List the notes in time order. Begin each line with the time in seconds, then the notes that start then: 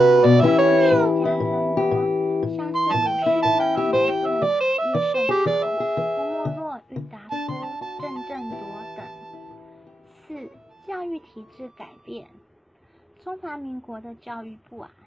Already playing: C3 D4 F#4 B4
0.24 B2 D5
0.41 A2 E3 C#4 E4 G4 E5
0.59 C#5
0.92 A2
1.25 E4
1.40 A2
1.77 G4
1.91 A2
2.43 A2
2.75 C6
2.93 A2 A5
3.07 G5
3.24 E4 E5
3.43 A2 A5
3.60 G5
3.77 G4 E5
3.93 A2 C5
4.10 G5
4.27 E5
4.42 E3 D5
4.61 C5
4.78 E5
4.95 E3 D5
5.15 C5
5.29 G4 G#4
5.46 E3 D5
5.63 E5
5.80 G#4
5.97 E3
6.45 D3
6.96 D3
7.31 D4 A5
7.48 D3 C6
7.64 A5
7.81 F#4 A5
7.99 D3 C6
8.17 A5
8.34 A5
8.50 A2 E3 C#4 E4 G4
8.98 A2
9.33 E4
9.51 A2
9.87 G4
10.03 A2
10.35 E4 A4 C#5
10.54 A2 E5
10.71 A5
11.04 A2 B5
11.38 E4 C#6
11.55 E3 D6
12.05 E3
12.41 G#4